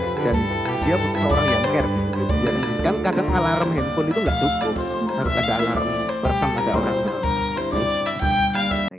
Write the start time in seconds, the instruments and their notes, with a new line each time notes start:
Already playing: cello F2, grand piano C3, fiddle B4
0.01 grand piano C4 F4 A4, bodhran
0.06 celesta B5
0.14 cello D3, grand piano C4 F4 A4, celesta A5 B5, bodhran
0.18 fiddle B4
0.32 cello G2, grand piano G3, fiddle A4, celesta A5, bodhran
0.50 grand piano E4 G4 B4
0.65 cello B2, grand piano E4 G4 B4, fiddle G4, celesta G5, bodhran
0.81 cello G2, grand piano G3, fiddle A4, celesta A5, bodhran
0.96 grand piano E4 G4 B4, celesta B5, bodhran
1.00 celesta A5
1.13 cello G2, grand piano E4 G4 B4, fiddle E5, celesta G5 A5, bodhran
1.30 cello G2, grand piano G3, fiddle D5, celesta D6, bodhran
1.48 grand piano D4 G4 B4, bodhran
1.64 cello D3, grand piano D4 G4 B4, fiddle C5, celesta C6, bodhran
1.80 cello G2, grand piano D3, fiddle B4, celesta B5, bodhran
1.97 grand piano D4 G4 B4, bodhran
2.13 cello G2, grand piano D4 G4 B4, fiddle C5, celesta C6, bodhran
2.29 cello D2, grand piano D3, fiddle D5, celesta D6, bodhran
2.46 grand piano D4 F4 A4, bodhran
2.62 cello A2, grand piano D4 F4 A4, bodhran
2.78 cello D2, grand piano A3, bodhran
2.96 grand piano D4 F4 A4, bodhran
3.11 cello D3, grand piano D4 F4 A4, fiddle C5, celesta C6, bodhran
3.27 grand piano G1 G2, fiddle A#4, celesta A#5, bodhran
3.46 bodhran
3.62 grand piano A#3 D4 G4, fiddle C5, bodhran
3.78 grand piano A#3 D4 G4, fiddle D5, celesta D6, bodhran
3.87 bodhran
3.95 bodhran
4.11 fiddle E5, celesta E6, bodhran
4.27 grand piano F1 F2, fiddle F5, celesta F6, bodhran
4.45 celesta E6, bodhran
4.61 grand piano A3 C4 F4, fiddle D5, celesta D6, bodhran
4.76 grand piano A3 C4 F4, fiddle C5, celesta C6, bodhran
4.85 bodhran
4.90 celesta D6, bodhran
4.94 celesta C6
5.06 celesta A#5 C6, bodhran
5.11 fiddle C5
5.19 celesta F6
5.25 grand piano A1 A2, fiddle E5, celesta E6, bodhran
5.43 fiddle F5, bodhran
5.59 grand piano A3 C4 E4, fiddle E5, celesta E6, bodhran
5.74 grand piano A3 C4 E4, fiddle D5, celesta D6, bodhran
5.85 bodhran
5.93 bodhran
6.08 fiddle C5, celesta C6, bodhran
6.24 grand piano C2 C3, fiddle G4, celesta G5, bodhran
6.42 fiddle A4, celesta A5, bodhran
6.57 grand piano G3 C4 E4, fiddle A#4, celesta A#5, bodhran
6.73 grand piano G3 C4 E4, fiddle C5, celesta C6, bodhran
6.83 bodhran
7.07 fiddle C5, celesta C6, bodhran
7.23 grand piano G1 G2, fiddle A#4, celesta A#5, bodhran
7.41 bodhran
7.56 grand piano G3 C4 E4, fiddle C5, celesta C6, bodhran
7.72 grand piano G3 C4 E4, fiddle D5, celesta D6, bodhran
7.82 bodhran
7.91 bodhran
8.06 fiddle E5, celesta E6, bodhran
8.21 grand piano G1 G2, fiddle G5, celesta G6, bodhran
8.39 bodhran
8.50 grand piano G3, celesta F6 G6
8.55 grand piano A#3 D4, fiddle F5, bodhran
8.70 grand piano G3 A#3 D4, fiddle E5, celesta E6, bodhran
8.80 bodhran